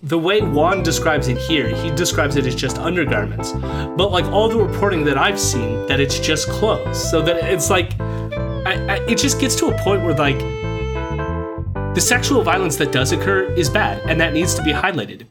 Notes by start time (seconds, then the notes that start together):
0.40 A1 A2 C4 E4 A4
0.71 D5
0.77 B1 C4 E4 F#4 C5
0.88 B4
1.16 C2 C4 E4 A4
1.35 C5
1.49 C4 E4 A4
1.64 A1 C5
1.72 C4 E4 G#4
1.78 A4
2.12 G#1 A4
2.29 A1 A2 C4 E4 A4
2.67 C2 C4 E4 A4
3.07 A1 C4 E4 A4
3.38 C4 E4 A4
3.54 C2
3.63 C4 E4 G4
3.69 D2 A4
4.00 F1
4.09 F#1
4.19 G1 G2 D4 G4 B4
4.49 A4
4.57 A1 D4 G4 B4
4.67 A4
4.95 B1 D4 G4 B4
5.14 G4
5.29 D4 G4 B4
5.43 G1
5.53 D4 G4 B4
5.62 B4
5.91 F#1
6.08 G1 G2 E4 G4 C5
6.47 B1 E4 G4 C5
6.86 A1 E4 G4 B4
7.03 B1 E5
7.19 E4 G4 C5
7.33 muted fingered electric bass stroke
7.41 C2 E4 G4 C5
7.65 G1
7.80 G1
7.89 G#1
7.98 A1 A2 E4 A4 C5
8.32 D5
8.37 B1 E4 A4 C5 D5
8.48 C5
8.74 C2 E4 A4 C5
8.95 B4
9.07 E4 A4 C5
9.22 A1 A4
9.31 E4 A4 C5
9.69 G#1 E5
9.87 A1 A2 E4 A4 C5
10.19 A4
10.25 C2 E4 A4 C5
10.62 A1 E4 A4 C5
10.81 C2
10.95 E4 A4 B4
11.10 D2
11.18 E4 A4 C5
11.28 E2
11.58 F1
11.66 F#1
11.75 G1 G2 D4 G4 B4
12.06 A4
12.13 A1 D4 G4 B4
12.25 A4
12.53 B1 D4 G4 B4
12.72 G4
12.85 D4 G4 A4
13.00 G1
13.09 D4 G4 A4
13.17 B4
13.49 F#1
13.65 G1 G2 E4 G4 C5
14.04 B1 E4 G4 C5
14.42 G1 E4 G4 C5
14.59 D2 D3 F#5
14.75 F#4 A4 D5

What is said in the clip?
the way Juan describes it here, he describes it as just undergarments. But like all the reporting that I've seen, that it's just clothes. So that it's like, I, I, it just gets to a point where like the sexual violence that does occur is bad, and that needs to be highlighted.